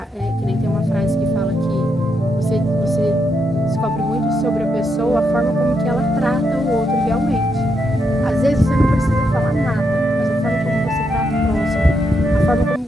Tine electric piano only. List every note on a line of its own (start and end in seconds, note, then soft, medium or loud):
0.20 1.31 A2 medium
0.43 1.54 C3 medium
0.65 1.52 E3 medium
0.87 1.30 A3 medium
1.09 2.20 C4 medium
1.32 2.43 A3 medium
1.53 2.41 E3 medium
1.75 2.19 C3 medium
1.98 3.09 A2 medium
2.20 3.31 C3 medium
2.42 3.30 E3 medium
2.64 3.08 A3 medium
2.87 3.76 C4 loud
3.09 3.76 A3 medium
3.32 3.76 E3 medium
3.54 3.76 C3 medium
3.76 4.87 D3 medium
3.98 5.09 F3 medium
4.20 5.08 A3 medium
4.42 4.86 D4 medium
4.64 5.76 D5 loud
4.87 5.98 D4 medium
5.09 5.97 A3 medium
5.31 5.74 F3 medium
5.53 6.65 D3 medium
5.76 6.87 F3 medium
5.98 6.86 A3 medium
6.20 6.63 D4 medium
6.42 7.31 D5 medium
6.65 7.31 D4 medium
6.87 7.31 A3 medium
7.09 7.31 F3 medium
7.31 8.42 A2 medium
7.54 8.65 C3 medium
7.76 8.63 E3 medium
7.98 8.41 A3 medium
8.20 9.31 C4 loud
8.42 9.54 A3 medium
8.64 9.52 E3 medium
8.86 9.30 C3 medium
9.09 10.20 A2 medium
9.31 10.42 C3 medium
9.53 10.42 E3 medium
9.75 10.19 A3 medium
9.98 10.87 C4 loud
10.20 10.87 A3 medium
10.43 10.87 E3 medium
10.65 10.87 C3 medium
10.87 11.98 D3 medium
11.09 12.20 F3 medium
11.31 12.19 A3 medium
11.53 11.97 D4 medium
11.75 12.76 D5 loud
11.98 12.76 D4 medium
12.20 12.76 A3 medium
12.42 12.76 F3 medium
12.65 12.76 D3 medium